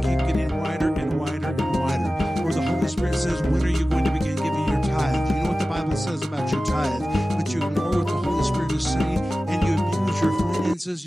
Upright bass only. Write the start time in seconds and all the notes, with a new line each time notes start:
Already playing: C2
0.50 G2
0.81 G2
0.96 F2
1.73 F2
2.19 F2
2.97 C2
3.28 A#1
3.43 C2
4.21 G2
4.67 C2
5.44 G2
5.75 G2
5.90 G#2
6.68 D#2
7.14 G2
7.92 G2
8.23 D2
8.38 C2
9.15 G2
9.62 G2
10.39 G2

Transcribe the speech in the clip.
keep getting wider and wider and wider. Or the Holy Spirit says, when are you going to begin giving your tithe? You know what the Bible says about your tithe, but you ignore what the Holy Spirit is saying, and you abuse your finances.